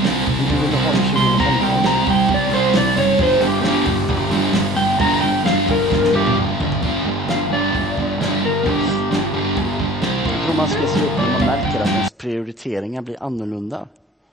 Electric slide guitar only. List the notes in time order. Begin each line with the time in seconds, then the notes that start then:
1.16 C6
1.40 A#5
1.63 G5
1.86 A#5
2.10 G5
2.34 D5
2.54 C5
2.77 D5
2.98 C#5
3.23 C5
3.43 G4
3.62 G4
4.76 G5
5.01 A#5
5.21 G5
5.46 F5
5.71 A#4
6.15 G4
7.30 F5
7.53 D5
8.46 A#4
8.67 G4
8.88 G4
10.71 A#4
11.19 D5
11.42 F5
11.65 G5
11.88 G5